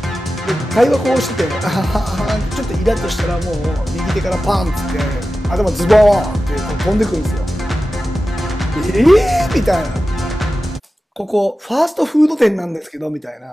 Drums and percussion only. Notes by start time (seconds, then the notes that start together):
0.03 closed hi-hat, mid tom, shaker
0.15 closed hi-hat, shaker
0.26 closed hi-hat, open hi-hat, mid tom, shaker
0.37 snare, closed hi-hat, shaker
0.48 snare, clap, closed hi-hat, shaker
0.60 closed hi-hat, mid tom, shaker
0.71 closed hi-hat, open hi-hat, shaker
0.83 closed hi-hat, mid tom, shaker
0.94 snare, closed hi-hat, shaker
1.05 snare, closed hi-hat, shaker
1.16 snare, closed hi-hat, open hi-hat, mid tom, shaker
1.27 snare, clap, closed hi-hat, shaker
1.39 snare, clap, closed hi-hat, mid tom, shaker
1.50 snare, closed hi-hat, shaker
1.61 closed hi-hat, open hi-hat, shaker
1.73 closed hi-hat, mid tom, shaker
1.84 kick, closed hi-hat, mid tom, crash, shaker
1.95 closed hi-hat, shaker
2.06 closed hi-hat, open hi-hat, shaker
2.18 closed hi-hat, mid tom, shaker
2.29 kick, snare, clap, closed hi-hat, shaker
2.40 snare, closed hi-hat, mid tom, shaker
2.51 closed hi-hat, open hi-hat, shaker
2.63 closed hi-hat, shaker
2.74 kick, closed hi-hat, mid tom, shaker
2.85 snare, closed hi-hat, shaker
2.97 closed hi-hat, open hi-hat, mid tom, shaker
3.08 clap, closed hi-hat, shaker
3.19 kick, snare, clap, closed hi-hat, shaker
3.30 snare, closed hi-hat, mid tom, shaker
3.42 closed hi-hat, open hi-hat, shaker
3.53 snare, closed hi-hat, mid tom, shaker
3.64 kick, closed hi-hat, shaker
3.76 closed hi-hat, shaker
3.87 closed hi-hat, open hi-hat, mid tom, shaker
3.98 snare, closed hi-hat, shaker
4.09 kick, snare, clap, closed hi-hat, mid tom, shaker
4.21 closed hi-hat, shaker
4.32 closed hi-hat, open hi-hat, shaker
4.44 closed hi-hat, mid tom, shaker
4.54 kick, closed hi-hat, shaker
4.66 snare, closed hi-hat, mid tom, shaker
4.77 snare, closed hi-hat, open hi-hat, shaker
4.89 clap, closed hi-hat, shaker
4.99 kick, snare, clap, closed hi-hat, mid tom, shaker
5.11 snare, closed hi-hat, shaker
5.22 closed hi-hat, open hi-hat, mid tom, shaker
5.34 closed hi-hat, shaker
5.45 kick, closed hi-hat, shaker
5.56 closed hi-hat, mid tom, shaker
5.67 closed hi-hat, open hi-hat, shaker
5.79 closed hi-hat, mid tom, shaker
5.89 kick, snare, clap, closed hi-hat, shaker
6.01 snare, closed hi-hat, shaker
6.12 closed hi-hat, open hi-hat, mid tom, shaker
6.24 closed hi-hat, shaker
6.35 kick, closed hi-hat, mid tom, shaker
6.46 snare, closed hi-hat, shaker
6.57 closed hi-hat, open hi-hat, shaker
6.69 clap, closed hi-hat, mid tom, shaker
6.80 kick, snare, clap, closed hi-hat, shaker
6.91 snare, closed hi-hat, mid tom, shaker
7.03 closed hi-hat, open hi-hat, shaker
7.14 snare, closed hi-hat, shaker
7.25 kick, closed hi-hat, mid tom, shaker
7.37 closed hi-hat, shaker
7.47 closed hi-hat, open hi-hat, mid tom, shaker
7.59 snare, closed hi-hat, shaker
7.70 kick, snare, clap, closed hi-hat, shaker
7.82 closed hi-hat, mid tom, shaker
7.93 closed hi-hat, open hi-hat, shaker
8.04 closed hi-hat, mid tom, shaker
8.15 kick, closed hi-hat, shaker
8.27 snare, closed hi-hat, shaker
8.38 snare, closed hi-hat, open hi-hat, mid tom, shaker
8.50 clap, closed hi-hat, shaker
8.60 kick, snare, clap, closed hi-hat, mid tom, shaker
8.72 snare, closed hi-hat, shaker
8.83 closed hi-hat, open hi-hat, shaker
8.95 closed hi-hat, mid tom, shaker
9.06 kick, closed hi-hat, mid tom, shaker
9.17 closed hi-hat, shaker
9.28 closed hi-hat, open hi-hat, shaker
9.40 closed hi-hat, mid tom, shaker
9.51 kick, snare, clap, closed hi-hat, shaker
9.62 snare, closed hi-hat, mid tom, shaker
9.73 closed hi-hat, open hi-hat, shaker
9.85 closed hi-hat, shaker
9.96 kick, closed hi-hat, mid tom, shaker
10.07 snare, closed hi-hat, shaker
10.17 closed hi-hat, open hi-hat, mid tom, shaker
10.30 clap, closed hi-hat, shaker
10.41 kick, snare, clap, closed hi-hat, shaker
10.52 snare, closed hi-hat, mid tom, shaker
10.63 closed hi-hat, open hi-hat, shaker
10.75 snare, closed hi-hat, mid tom, shaker